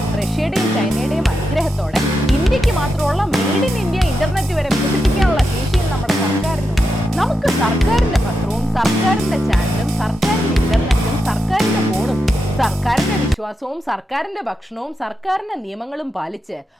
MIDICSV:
0, 0, Header, 1, 3, 480
1, 0, Start_track
1, 0, Tempo, 689655
1, 871, Time_signature, 4, 2, 24, 8
1, 9286, End_track
2, 0, Start_track
2, 0, Title_t, "Fingered electric bass"
2, 0, Program_c, 0, 33
2, 0, Note_on_c, 0, 33, 89
2, 334, Note_off_c, 0, 33, 0
2, 386, Note_on_c, 0, 45, 76
2, 599, Note_off_c, 0, 45, 0
2, 627, Note_on_c, 0, 38, 84
2, 840, Note_off_c, 0, 38, 0
2, 874, Note_on_c, 0, 31, 94
2, 1295, Note_off_c, 0, 31, 0
2, 1347, Note_on_c, 0, 38, 77
2, 1771, Note_off_c, 0, 38, 0
2, 1836, Note_on_c, 0, 31, 89
2, 2257, Note_off_c, 0, 31, 0
2, 2308, Note_on_c, 0, 43, 74
2, 2521, Note_off_c, 0, 43, 0
2, 2555, Note_on_c, 0, 35, 80
2, 2765, Note_off_c, 0, 35, 0
2, 2795, Note_on_c, 0, 31, 89
2, 3216, Note_off_c, 0, 31, 0
2, 3270, Note_on_c, 0, 38, 79
2, 3693, Note_off_c, 0, 38, 0
2, 3755, Note_on_c, 0, 31, 88
2, 4176, Note_off_c, 0, 31, 0
2, 4232, Note_on_c, 0, 43, 70
2, 4443, Note_off_c, 0, 43, 0
2, 4470, Note_on_c, 0, 32, 73
2, 4682, Note_off_c, 0, 32, 0
2, 4712, Note_on_c, 0, 33, 91
2, 5134, Note_off_c, 0, 33, 0
2, 5185, Note_on_c, 0, 40, 79
2, 5610, Note_off_c, 0, 40, 0
2, 5676, Note_on_c, 0, 33, 87
2, 6096, Note_off_c, 0, 33, 0
2, 6149, Note_on_c, 0, 45, 76
2, 6361, Note_off_c, 0, 45, 0
2, 6391, Note_on_c, 0, 38, 80
2, 6602, Note_off_c, 0, 38, 0
2, 6632, Note_on_c, 0, 33, 92
2, 7053, Note_off_c, 0, 33, 0
2, 7118, Note_on_c, 0, 40, 75
2, 7536, Note_off_c, 0, 40, 0
2, 7591, Note_on_c, 0, 33, 93
2, 8012, Note_off_c, 0, 33, 0
2, 8076, Note_on_c, 0, 45, 78
2, 8284, Note_off_c, 0, 45, 0
2, 8312, Note_on_c, 0, 38, 80
2, 8522, Note_off_c, 0, 38, 0
2, 8553, Note_on_c, 0, 31, 92
2, 8972, Note_off_c, 0, 31, 0
2, 9031, Note_on_c, 0, 38, 83
2, 9286, Note_off_c, 0, 38, 0
2, 9286, End_track
3, 0, Start_track
3, 0, Title_t, "Drums"
3, 151, Note_on_c, 9, 46, 52
3, 221, Note_off_c, 9, 46, 0
3, 388, Note_on_c, 9, 46, 70
3, 393, Note_on_c, 9, 38, 101
3, 457, Note_off_c, 9, 46, 0
3, 463, Note_off_c, 9, 38, 0
3, 635, Note_on_c, 9, 46, 51
3, 704, Note_off_c, 9, 46, 0
3, 873, Note_on_c, 9, 46, 65
3, 874, Note_on_c, 9, 36, 105
3, 943, Note_off_c, 9, 46, 0
3, 944, Note_off_c, 9, 36, 0
3, 1116, Note_on_c, 9, 46, 45
3, 1186, Note_off_c, 9, 46, 0
3, 1360, Note_on_c, 9, 46, 68
3, 1365, Note_on_c, 9, 38, 110
3, 1429, Note_off_c, 9, 46, 0
3, 1435, Note_off_c, 9, 38, 0
3, 1594, Note_on_c, 9, 36, 71
3, 1597, Note_on_c, 9, 46, 43
3, 1664, Note_off_c, 9, 36, 0
3, 1666, Note_off_c, 9, 46, 0
3, 1715, Note_on_c, 9, 36, 76
3, 1785, Note_off_c, 9, 36, 0
3, 1835, Note_on_c, 9, 36, 95
3, 1839, Note_on_c, 9, 46, 65
3, 1905, Note_off_c, 9, 36, 0
3, 1909, Note_off_c, 9, 46, 0
3, 2083, Note_on_c, 9, 46, 49
3, 2153, Note_off_c, 9, 46, 0
3, 2319, Note_on_c, 9, 46, 67
3, 2325, Note_on_c, 9, 38, 100
3, 2389, Note_off_c, 9, 46, 0
3, 2395, Note_off_c, 9, 38, 0
3, 2561, Note_on_c, 9, 46, 54
3, 2630, Note_off_c, 9, 46, 0
3, 2795, Note_on_c, 9, 36, 102
3, 2798, Note_on_c, 9, 46, 70
3, 2864, Note_off_c, 9, 36, 0
3, 2867, Note_off_c, 9, 46, 0
3, 3040, Note_on_c, 9, 46, 52
3, 3110, Note_off_c, 9, 46, 0
3, 3277, Note_on_c, 9, 46, 76
3, 3282, Note_on_c, 9, 38, 105
3, 3346, Note_off_c, 9, 46, 0
3, 3352, Note_off_c, 9, 38, 0
3, 3515, Note_on_c, 9, 36, 72
3, 3520, Note_on_c, 9, 46, 49
3, 3585, Note_off_c, 9, 36, 0
3, 3590, Note_off_c, 9, 46, 0
3, 3634, Note_on_c, 9, 36, 69
3, 3704, Note_off_c, 9, 36, 0
3, 3754, Note_on_c, 9, 36, 99
3, 3754, Note_on_c, 9, 46, 74
3, 3823, Note_off_c, 9, 46, 0
3, 3824, Note_off_c, 9, 36, 0
3, 3994, Note_on_c, 9, 36, 70
3, 3998, Note_on_c, 9, 46, 52
3, 4064, Note_off_c, 9, 36, 0
3, 4068, Note_off_c, 9, 46, 0
3, 4238, Note_on_c, 9, 46, 71
3, 4244, Note_on_c, 9, 38, 99
3, 4308, Note_off_c, 9, 46, 0
3, 4314, Note_off_c, 9, 38, 0
3, 4480, Note_on_c, 9, 46, 54
3, 4549, Note_off_c, 9, 46, 0
3, 4715, Note_on_c, 9, 36, 102
3, 4717, Note_on_c, 9, 46, 72
3, 4785, Note_off_c, 9, 36, 0
3, 4787, Note_off_c, 9, 46, 0
3, 4960, Note_on_c, 9, 46, 49
3, 5030, Note_off_c, 9, 46, 0
3, 5204, Note_on_c, 9, 46, 68
3, 5209, Note_on_c, 9, 38, 106
3, 5273, Note_off_c, 9, 46, 0
3, 5279, Note_off_c, 9, 38, 0
3, 5437, Note_on_c, 9, 36, 76
3, 5442, Note_on_c, 9, 46, 44
3, 5507, Note_off_c, 9, 36, 0
3, 5511, Note_off_c, 9, 46, 0
3, 5557, Note_on_c, 9, 36, 68
3, 5627, Note_off_c, 9, 36, 0
3, 5676, Note_on_c, 9, 36, 103
3, 5678, Note_on_c, 9, 46, 64
3, 5746, Note_off_c, 9, 36, 0
3, 5748, Note_off_c, 9, 46, 0
3, 5919, Note_on_c, 9, 46, 49
3, 5988, Note_off_c, 9, 46, 0
3, 6158, Note_on_c, 9, 46, 68
3, 6164, Note_on_c, 9, 38, 105
3, 6228, Note_off_c, 9, 46, 0
3, 6234, Note_off_c, 9, 38, 0
3, 6400, Note_on_c, 9, 46, 49
3, 6469, Note_off_c, 9, 46, 0
3, 6634, Note_on_c, 9, 36, 101
3, 6636, Note_on_c, 9, 46, 72
3, 6704, Note_off_c, 9, 36, 0
3, 6706, Note_off_c, 9, 46, 0
3, 6880, Note_on_c, 9, 46, 49
3, 6950, Note_off_c, 9, 46, 0
3, 7114, Note_on_c, 9, 46, 72
3, 7120, Note_on_c, 9, 38, 105
3, 7184, Note_off_c, 9, 46, 0
3, 7189, Note_off_c, 9, 38, 0
3, 7351, Note_on_c, 9, 46, 50
3, 7352, Note_on_c, 9, 36, 77
3, 7421, Note_off_c, 9, 46, 0
3, 7422, Note_off_c, 9, 36, 0
3, 7472, Note_on_c, 9, 36, 73
3, 7542, Note_off_c, 9, 36, 0
3, 7593, Note_on_c, 9, 36, 96
3, 7597, Note_on_c, 9, 46, 70
3, 7663, Note_off_c, 9, 36, 0
3, 7667, Note_off_c, 9, 46, 0
3, 7832, Note_on_c, 9, 46, 51
3, 7901, Note_off_c, 9, 46, 0
3, 8070, Note_on_c, 9, 46, 74
3, 8075, Note_on_c, 9, 38, 101
3, 8139, Note_off_c, 9, 46, 0
3, 8145, Note_off_c, 9, 38, 0
3, 8305, Note_on_c, 9, 46, 51
3, 8375, Note_off_c, 9, 46, 0
3, 8546, Note_on_c, 9, 46, 75
3, 8550, Note_on_c, 9, 36, 109
3, 8616, Note_off_c, 9, 46, 0
3, 8619, Note_off_c, 9, 36, 0
3, 8793, Note_on_c, 9, 46, 52
3, 8862, Note_off_c, 9, 46, 0
3, 9029, Note_on_c, 9, 46, 72
3, 9034, Note_on_c, 9, 38, 110
3, 9098, Note_off_c, 9, 46, 0
3, 9104, Note_off_c, 9, 38, 0
3, 9286, End_track
0, 0, End_of_file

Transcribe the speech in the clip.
റഷ്യയുടെയും ചൈനയുടെയും അനുഗ്രഹത്തോടെ ഇന്ത്യയ്ക്ക് മാത്രമുള്ള മെയ്ഡ് ഇൻ ഇന്ത്യ ഇന്റർനെറ്റ് വരെ വികസിപ്പിക്കാനുള്ള ശേഷിയും നമ്മുടെ സർക്കാരിനുണ്ട്. നമുക്ക് സർക്കാരിന്റെ പത്രവും സർക്കാരിന്റെ ചാനലും സർക്കാരിന്റെ ഇന്റർനെറ്റും സർക്കാരിന്റെ ഫോണും സർക്കാരിന്റെ വിശ്വാസവും സർക്കാരിന്റെ ഭക്ഷണവും സർക്കാരിന്റെ നിയമങ്ങളും പാലിച്ച്